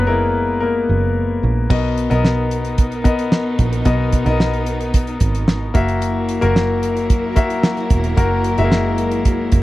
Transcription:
Already playing: picked electric bass F#1, grand piano A#3 B3 C#4 D#4 A#4 B4 C#5 D#5
0.07 grand piano G#3 A#3 E4 A#4
0.60 grand piano A#3 A#4
0.89 picked electric bass F#1
1.43 picked electric bass A#1
1.70 picked electric bass B1, grand piano B2 B3 A#4 D#5, string section B3 D#4 A#4, kick, crash
1.98 closed hi-hat
2.10 picked electric bass B1, grand piano B3 A#4 D#5, closed hi-hat
2.25 snare
2.51 closed hi-hat
2.65 closed hi-hat
2.78 kick, closed hi-hat
2.92 closed hi-hat
3.04 grand piano B3 A#4 D#5, kick, closed hi-hat
3.19 closed hi-hat
3.32 snare
3.59 picked electric bass A#1, kick, closed hi-hat
3.73 closed hi-hat
3.85 picked electric bass B1, grand piano B2 B3 A#4 D#5, kick, closed hi-hat
4.12 kick, closed hi-hat
4.26 picked electric bass B1, grand piano B3 A#4 D#5, closed hi-hat
4.40 snare
4.54 closed hi-hat
4.66 closed hi-hat
4.81 closed hi-hat
4.94 kick, closed hi-hat
5.07 closed hi-hat
5.20 picked electric bass G#1, kick, closed hi-hat
5.35 closed hi-hat
5.48 snare
5.74 picked electric bass F#1, string section F#3 E4 A#4, grand piano A#3 F#4 E5, kick, closed hi-hat
5.88 closed hi-hat
6.02 closed hi-hat
6.29 closed hi-hat
6.41 picked electric bass F#1, grand piano A#3 F#4 A#4, closed hi-hat
6.56 snare
6.83 closed hi-hat
6.97 closed hi-hat
7.10 kick, closed hi-hat
7.35 grand piano A#3 F#4 E5, kick, closed hi-hat
7.50 closed hi-hat
7.63 snare
7.77 snare, closed hi-hat
7.90 picked electric bass E1, kick, closed hi-hat
8.04 closed hi-hat
8.17 picked electric bass F#1, grand piano A#3 F#4 A#4, kick, closed hi-hat
8.44 closed hi-hat
8.58 picked electric bass F#1, grand piano G#3 F#4 E5, closed hi-hat
8.64 grand piano A#3
8.72 snare
8.98 closed hi-hat
9.11 closed hi-hat
9.25 kick, closed hi-hat
9.52 picked electric bass F#1, kick, closed hi-hat

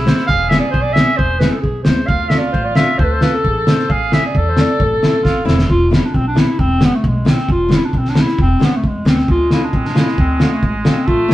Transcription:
Already playing: upright bass B1, cor anglais E4
0.04 nylon-string guitar G#3 B3 E4, clarinet C5, snare
0.18 snare
0.27 upright bass E1, cor anglais G#4, clarinet F5, kick
0.50 nylon-string guitar G#3 B3 E4, clarinet E5, snare
0.60 clarinet D5
0.71 upright bass B1, clarinet C5, kick
0.82 clarinet D5
0.93 nylon-string guitar G#3 B3 E4, clarinet E5, snare
1.17 upright bass E1, clarinet C5, kick
1.39 nylon-string guitar G#3 B3 E4, clarinet B4, snare
1.51 clarinet A4
1.62 upright bass B1, clarinet G#4, kick
1.84 upright bass D2, nylon-string guitar G#3 B3 E4, clarinet C5, snare
2.07 upright bass D2, cor anglais F4, clarinet F5, kick
2.29 nylon-string guitar A3 D4 F4, clarinet E5, snare
2.39 clarinet D5
2.52 upright bass A1, clarinet C5, kick
2.64 clarinet D5
2.75 nylon-string guitar A3 D4 F4, clarinet E5, snare
2.98 upright bass D2, cor anglais A4, clarinet C5, kick
3.04 clarinet B4
3.12 clarinet C5
3.21 nylon-string guitar A3 D4 F4, clarinet B4, snare
3.35 clarinet A4
3.44 upright bass A1, kick
3.48 clarinet G#4
3.67 nylon-string guitar A3 D4 E4, clarinet C5, snare
3.79 snare
3.90 upright bass A1, cor anglais G#4, clarinet F5, kick
4.12 nylon-string guitar A3 C4 E4, clarinet E5, snare
4.26 clarinet D5
4.35 upright bass E2, cor anglais A4, kick
4.49 clarinet C5
4.57 nylon-string guitar A3 C4 E4, snare
4.61 clarinet D5
4.80 upright bass A1, clarinet A4, kick
5.02 upright bass A1, nylon-string guitar A3 C4 E4, snare
5.23 upright bass G#1, cor anglais F4, kick, snare
5.45 upright bass E1, nylon-string guitar A3 C4 E4, cor anglais E4, snare
5.59 snare
5.70 upright bass E1, clarinet F4, kick
5.91 nylon-string guitar G#3 B3 E4, snare
5.96 clarinet E4
6.05 clarinet D4
6.14 upright bass B1, clarinet C4, kick
6.28 clarinet D4
6.35 nylon-string guitar G#3 B3 E4, clarinet E4, snare
6.59 upright bass E1, clarinet C4, kick
6.80 nylon-string guitar G#3 B3 D4, snare
6.85 clarinet B3
6.95 clarinet A3
7.04 upright bass B1, clarinet G#3, kick
7.25 nylon-string guitar G#3 B3 E4, snare
7.30 clarinet C4
7.37 snare
7.49 upright bass E1, clarinet F4, kick
7.68 nylon-string guitar G#3 B3 E4, snare
7.75 clarinet E4
7.85 clarinet D4
7.93 upright bass B1, kick
7.98 clarinet C4
8.05 snare
8.10 clarinet D4
8.14 nylon-string guitar G#3 B3 E4, snare
8.21 clarinet E4
8.28 snare
8.39 upright bass E1, clarinet C4, kick
8.60 nylon-string guitar G#3 B3 D4, snare
8.65 clarinet B3
8.76 clarinet A3
8.84 upright bass E2, clarinet G#3, kick
9.05 upright bass D2, nylon-string guitar G#3 B3 D4, clarinet C4, snare
9.18 snare
9.28 upright bass D2, cor anglais G#3, clarinet F4, kick
9.51 nylon-string guitar A3 D4 F4, clarinet E4, snare
9.64 clarinet D4
9.73 upright bass A1, clarinet C4, kick
9.85 clarinet D4, snare
9.95 nylon-string guitar A3 D4 F4, clarinet E4, snare
10.07 snare
10.18 upright bass D2, clarinet C4, kick
10.39 nylon-string guitar A3 D4 F4, clarinet B3, snare
10.53 clarinet A3
10.63 upright bass A1, clarinet G#3, kick
10.84 nylon-string guitar A3 D4 F4, clarinet C4, snare
11.07 upright bass A1, cor anglais A3, clarinet F4, kick
11.28 nylon-string guitar A3 C4 E4, snare

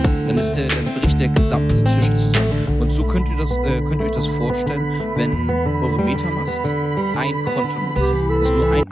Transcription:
Already playing: upright bass D2
0.04 steel-string acoustic guitar D3, kick, shaker
0.37 steel-string acoustic guitar A3, closed hi-hat, shaker
0.54 steel-string acoustic guitar D3, shaker
0.71 clap, shaker
0.86 steel-string acoustic guitar C4
1.03 upright bass D2, steel-string acoustic guitar D3, kick, closed hi-hat, shaker
1.20 shaker
1.36 steel-string acoustic guitar A3, kick, shaker
1.53 steel-string acoustic guitar D3
1.69 upright bass A1, closed hi-hat, shaker
1.86 steel-string acoustic guitar C4, shaker
2.02 steel-string acoustic guitar D3, shaker
2.35 steel-string acoustic guitar A3, clap, closed hi-hat, shaker
2.51 steel-string acoustic guitar D3, shaker
2.67 upright bass B1, steel-string acoustic guitar D3, synth texture B5
3.01 steel-string acoustic guitar A3
3.17 steel-string acoustic guitar D3
3.51 steel-string acoustic guitar B3
3.67 steel-string acoustic guitar D3
4.00 steel-string acoustic guitar A3
4.17 steel-string acoustic guitar D3
4.50 steel-string acoustic guitar B3
4.66 steel-string acoustic guitar D3
5.00 steel-string acoustic guitar A3
5.16 steel-string acoustic guitar D3
5.32 upright bass E2
5.49 steel-string acoustic guitar B3
5.66 steel-string acoustic guitar D3
5.99 steel-string acoustic guitar G3
6.15 steel-string acoustic guitar D3
6.48 steel-string acoustic guitar B3
6.64 steel-string acoustic guitar D3
6.97 steel-string acoustic guitar G3
7.14 steel-string acoustic guitar D3
7.47 steel-string acoustic guitar B3
7.63 steel-string acoustic guitar D3
7.96 upright bass C2, steel-string acoustic guitar B3, clarinet G4
8.12 steel-string acoustic guitar E3
8.30 clarinet A4
8.45 steel-string acoustic guitar C4
8.62 steel-string acoustic guitar E3

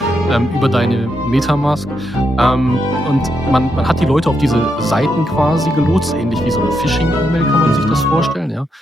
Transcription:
Already playing: harp C5
0.00 tuba F1, harp F2, double bass section F2, cello section G#4, violin section A#4, flute section A#5
0.19 harp C4
0.26 viola section G#3 C4, violin section F4 G#4, flute section G#5
0.37 harp F4
0.53 tuba G1, double bass section G2, harp G2, cello section G4, violin section G4, flute section G5
0.72 harp B3
0.79 viola section F3 B3, violin section D4 B4, flute section B5
0.89 harp F4 G4
1.07 tuba C2, double bass section C2, harp C3, cello section D#4, violin section C5, flute section C6
1.26 harp G3
1.32 viola section D#3 C4, violin section D#4
1.43 harp C4
1.61 double bass section G1, tuba G1, harp D#4, cello section F4
1.79 harp G4
1.86 viola section D#3 C4, violin section D#4, cello section G4
1.96 harp C4
2.14 tuba C2, double bass section C2, cello section C2, harp C3, violin section G4, flute section G5, glockenspiel G5
2.28 harp C4
2.41 viola section C4 E4, harp G4, violin section C5, flute section C6, glockenspiel C6
2.54 harp E5
2.66 tuba G1, double bass section G1, cello section G2, violin section B4 G5, harp G5, flute section B5, glockenspiel B5
2.80 harp E5
2.92 viola section C4 E4, violin section A4, glockenspiel A5, flute section A5
3.07 harp E4
3.18 tuba E1, double bass section E1, cello section E2, harp E3, violin section G4 E5, glockenspiel G5, flute section G5
3.33 harp E4
3.46 viola section C4 E4, harp C5
3.72 tuba E1, double bass section E1, cello section E2, violin section D5, harp C6
3.85 harp G5
3.98 viola section C4 E4, violin section C5, harp E5
4.12 harp G4
4.24 double bass section D2, tuba D2, cello section D2, harp D3, violin section A4 F5, glockenspiel A5, flute section A5
4.38 harp A3
4.51 viola section A3 F4, harp D5, violin section D5, glockenspiel D6, flute section D6
4.65 harp F5
4.77 tuba A1, double bass section A1, cello section A2, violin section C5 E5, glockenspiel C6, flute section C6
4.91 harp F5
5.02 viola section A3 F4, violin section B4, glockenspiel B5, flute section B5
5.17 harp F4
5.28 tuba F1, double bass section F1, cello section F2, harp F3, violin section A4 D5, glockenspiel A5, flute section A5
5.44 harp F4
5.57 viola section A3 D4, harp A4
5.82 tuba F1, double bass section F1, cello section F2, harp A5
6.09 viola section A3 D4, harp F5
6.23 harp D5
6.34 tuba E1, double bass section E1, cello section E2, harp E3, violin section B4 D#5, glockenspiel B5, flute section B5
6.48 harp D#4
6.61 viola section G#3 D#4, harp G#4, violin section C#5
6.87 tuba B1, double bass section B1, cello section B2, violin section B4 F#5, harp G#5, glockenspiel F#6, flute section F#6
7.00 harp B5
7.12 viola section G#3 D#4, harp D#5, violin section E5, glockenspiel E6, flute section E6
7.26 harp B4
7.38 double bass section C#2, tuba C#2, harp C#3, cello section C#3, violin section A#4 D#5, flute section D#6, glockenspiel D#6
7.51 harp G#3
7.65 viola section G#3 E4, harp A#4
7.91 tuba C#2, double bass section C#2, cello section C#3, violin section C#5 F#5, harp A#5, flute section C#6, glockenspiel C#6
8.03 harp E5
8.17 viola section G#3 E4, harp G#4, violin section E5
8.30 harp E4

